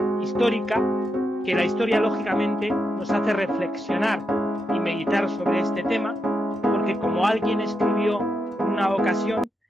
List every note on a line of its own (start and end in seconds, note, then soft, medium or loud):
0.00 0.23 G#3 medium
0.00 0.23 C4 soft
0.00 0.23 F#4 medium
0.35 0.61 G#3 medium
0.35 0.61 C4 soft
0.35 0.61 F#4 medium
0.76 1.01 G#3 medium
0.76 1.01 C4 medium
0.76 1.01 F#4 medium
1.14 1.40 C4 soft
1.14 1.40 F#4 medium
1.52 1.79 G#3 medium
1.52 1.79 C4 soft
1.52 1.79 F#4 medium
1.92 2.18 G#3 medium
1.92 2.18 C#4 medium
1.92 2.18 E4 medium
2.32 2.58 G#3 medium
2.32 2.58 C#4 medium
2.32 2.58 E4 medium
2.70 2.96 G#3 soft
2.70 2.96 C#4 medium
2.70 2.96 E4 medium
3.09 3.36 G#3 medium
3.09 3.36 C#4 medium
3.09 3.36 E4 medium
3.48 3.75 C#4 soft
3.48 3.75 E4 medium
3.89 4.15 G#3 medium
3.89 4.15 C#4 soft
3.89 4.15 E4 medium
4.29 4.54 G#3 medium
4.29 4.54 C#4 medium
4.29 4.54 E4 medium
4.69 4.94 G#3 medium
4.69 4.94 C#4 medium
4.69 4.94 E4 medium
5.07 5.32 G#3 medium
5.07 5.33 C#4 medium
5.07 5.33 E4 medium
5.46 5.72 G#3 medium
5.46 5.72 C#4 medium
5.46 5.72 E4 medium
5.85 6.11 C#4 medium
5.85 6.11 E4 medium
6.24 6.50 G#3 medium
6.24 6.50 C#4 soft
6.24 6.50 E4 medium
6.63 6.89 G#3 medium
6.63 6.89 B3 medium
6.63 6.90 E4 medium
7.03 7.29 G#3 medium
7.03 7.29 B3 medium
7.03 7.29 E4 medium
7.42 7.68 G#3 medium
7.42 7.68 B3 soft
7.42 7.68 E4 medium
7.80 8.07 G#3 medium
7.80 8.07 B3 medium
7.80 8.07 E4 medium
8.19 8.46 B3 medium
8.19 8.46 E4 medium
8.59 8.85 G#3 medium
8.59 8.86 B3 medium
8.59 8.86 E4 medium
8.98 9.24 G#3 medium
8.98 9.25 B3 medium
8.98 9.25 E4 medium
9.37 9.44 G#3 medium
9.37 9.44 B3 medium
9.37 9.44 E4 medium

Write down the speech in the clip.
histórica que la historia, lógicamente, nos hace reflexionar y meditar sobre este tema, porque como alguien escribió en una ocasión,